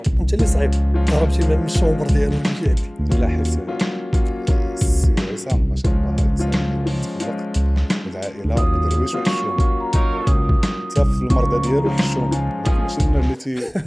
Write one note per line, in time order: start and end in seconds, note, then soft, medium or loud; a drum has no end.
0.04 0.34 C2 medium
0.04 kick medium
0.04 closed hi-hat medium
0.39 1.58 C#2 loud
0.39 0.89 F3 medium
0.39 0.89 G#3 medium
0.39 0.90 C#4 medium
0.39 0.90 F4 loud
0.39 kick loud
0.39 closed hi-hat medium
0.72 closed hi-hat medium
0.94 1.38 F3 medium
0.94 1.39 G#3 medium
0.94 1.39 C#4 medium
0.94 1.39 F4 loud
1.07 cross-stick medium
1.07 snare loud
1.07 closed hi-hat medium
1.41 1.73 F3 medium
1.41 1.73 G#3 medium
1.41 1.73 C#4 medium
1.41 1.74 F4 medium
1.41 closed hi-hat medium
1.74 3.03 F3 medium
1.74 3.03 G#3 medium
1.74 3.03 C#4 medium
1.74 3.04 F4 loud
1.74 kick medium
1.74 closed hi-hat loud
2.09 2.38 C#2 medium
2.09 kick medium
2.09 closed hi-hat medium
2.31 snare soft
2.45 cross-stick medium
2.45 snare loud
2.45 closed hi-hat loud
2.66 kick medium
2.77 closed hi-hat medium
2.99 3.10 D2 medium
3.10 3.57 D#2 loud
3.10 3.61 F#3 loud
3.10 3.61 A#3 medium
3.10 3.61 C#4 medium
3.10 3.61 F4 loud
3.10 kick loud
3.10 closed hi-hat medium
3.45 closed hi-hat medium
3.67 4.11 F#3 loud
3.67 4.11 A#3 medium
3.67 4.11 C#4 medium
3.67 4.12 F4 loud
3.79 cross-stick medium
3.79 snare loud
3.79 closed hi-hat medium
4.13 4.45 F#3 medium
4.13 4.46 A#3 medium
4.13 4.46 C#4 medium
4.13 4.46 F4 loud
4.13 kick medium
4.13 closed hi-hat medium
4.47 5.44 F#3 medium
4.47 5.44 A#3 medium
4.47 5.45 C#4 medium
4.47 5.45 F4 loud
4.47 kick loud
4.47 closed hi-hat medium
4.81 5.10 C#2 medium
4.81 kick loud
4.81 closed hi-hat medium
5.04 kick medium
5.17 cross-stick medium
5.17 snare loud
5.17 closed hi-hat loud
5.50 5.79 C2 loud
5.50 kick medium
5.50 closed hi-hat medium
5.84 7.04 C#2 loud
5.84 6.34 F3 medium
5.84 6.35 G#3 medium
5.84 6.35 C#4 medium
5.84 6.35 F4 loud
5.84 kick loud
5.84 closed hi-hat medium
6.18 kick medium
6.18 closed hi-hat medium
6.39 6.84 F3 medium
6.39 6.84 G#3 medium
6.39 6.84 C#4 medium
6.39 6.84 F4 loud
6.52 cross-stick medium
6.52 snare loud
6.52 closed hi-hat medium
6.86 7.18 F3 medium
6.86 7.18 G#3 medium
6.86 7.19 C#4 medium
6.86 7.19 F4 medium
6.86 open hi-hat soft
7.20 8.48 F3 medium
7.20 8.49 G#3 medium
7.20 8.49 C#4 medium
7.20 8.49 F4 loud
7.20 closed hi-hat medium
7.54 7.84 C#2 medium
7.54 closed hi-hat medium
7.76 snare soft
7.90 cross-stick medium
7.90 snare loud
7.90 closed hi-hat loud
8.23 closed hi-hat medium
8.45 8.55 D2 medium
8.55 9.03 D#2 loud
8.55 9.06 F#3 loud
8.55 9.06 A#3 medium
8.55 9.07 C#4 medium
8.55 9.07 F4 loud
8.55 8.88 D#6 loud
8.55 kick loud
8.55 closed hi-hat medium
8.91 closed hi-hat medium
9.13 9.57 F#3 loud
9.13 9.57 A#3 medium
9.13 9.57 C#4 medium
9.13 9.57 F4 loud
9.25 9.77 C#6 medium
9.25 cross-stick loud
9.25 snare loud
9.25 closed hi-hat medium
9.58 9.91 F#3 loud
9.58 9.91 A#3 medium
9.58 9.92 C#4 medium
9.58 9.92 F4 loud
9.58 kick loud
9.58 closed hi-hat medium
9.80 9.92 A#5 medium
9.93 10.90 F#3 loud
9.93 10.41 F#3 loud
9.93 10.90 A#3 medium
9.93 10.90 C#4 medium
9.93 10.41 D#4 loud
9.93 10.90 F4 loud
9.93 10.41 A#4 loud
9.93 10.24 C#6 medium
9.93 kick loud
9.93 closed hi-hat loud
10.27 10.56 C#2 medium
10.27 11.26 D#6 medium
10.27 kick medium
10.27 closed hi-hat medium
10.49 kick medium
10.63 cross-stick medium
10.63 snare loud
10.63 closed hi-hat loud
10.96 11.25 C2 loud
10.96 kick loud
10.96 closed hi-hat medium
11.30 12.49 C#2 loud
11.30 11.80 F3 medium
11.30 11.80 G#3 medium
11.30 11.80 C#4 medium
11.30 11.81 F4 loud
11.30 11.61 C#6 loud
11.30 kick loud
11.30 closed hi-hat medium
11.63 12.29 A#5 medium
11.63 closed hi-hat medium
11.85 12.29 F3 loud
11.85 12.29 G#3 medium
11.85 12.30 C#4 medium
11.85 12.30 F4 loud
11.98 cross-stick loud
11.98 snare loud
11.98 closed hi-hat medium
12.31 12.64 F3 loud
12.31 12.64 G#3 medium
12.31 12.64 C#4 medium
12.31 12.64 F4 loud
12.31 13.35 G#5 medium
12.31 closed hi-hat medium
12.65 12.87 F3 loud
12.65 13.35 F3 medium
12.65 13.35 G#3 medium
12.65 12.87 C#4 loud
12.65 13.35 C#4 medium
12.65 13.35 F4 loud
12.65 12.87 G#4 loud
12.65 kick loud
12.65 closed hi-hat medium
13.00 13.28 C#2 medium
13.00 kick medium
13.00 closed hi-hat medium
13.22 snare soft